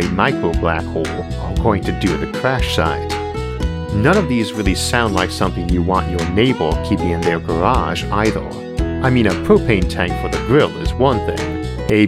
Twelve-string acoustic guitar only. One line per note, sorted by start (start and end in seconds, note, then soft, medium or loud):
0.00 0.53 E2 medium
0.00 1.56 G#3 medium
0.00 0.78 B3 medium
0.00 0.27 F#4 medium
0.27 1.04 F#4 medium
0.54 2.60 E2 medium
0.79 1.30 B3 medium
1.04 2.35 F#4 medium
1.31 1.83 B3 medium
1.57 2.08 G#3 medium
1.83 2.86 B3 medium
2.10 2.65 G#3 medium
2.35 3.12 F#4 medium
2.86 3.37 D#4 medium
3.12 4.41 F#4 medium
3.38 3.89 D#4 medium
3.63 4.14 B3 medium
3.90 4.92 D#4 medium
4.15 5.69 B3 medium
4.42 4.54 E4 medium
4.54 5.18 F#4 medium
4.93 5.06 C#4 medium
5.06 5.43 D#4 medium
5.19 6.46 F#4 medium
5.44 5.94 D#4 medium
5.70 6.20 B3 medium
5.95 6.78 D#4 medium
6.21 6.98 B3 medium
6.46 7.23 F#4 medium
6.73 8.76 E2 medium
6.98 7.49 B3 medium
7.24 8.51 F#4 medium
7.49 8.00 B3 medium
7.75 8.24 G#3 medium
8.00 9.03 B3 medium
8.25 9.81 G#3 medium
8.51 9.29 F#4 medium
8.77 10.85 E2 medium
9.04 9.56 B3 medium
9.29 10.60 F#4 medium
9.56 10.08 B3 medium
9.83 10.32 G#3 medium
10.08 11.10 B3 medium
10.33 10.90 G#3 medium
10.60 11.36 F#4 medium
11.10 11.61 D#4 medium
11.36 11.90 F#4 medium
11.63 11.90 D#4 medium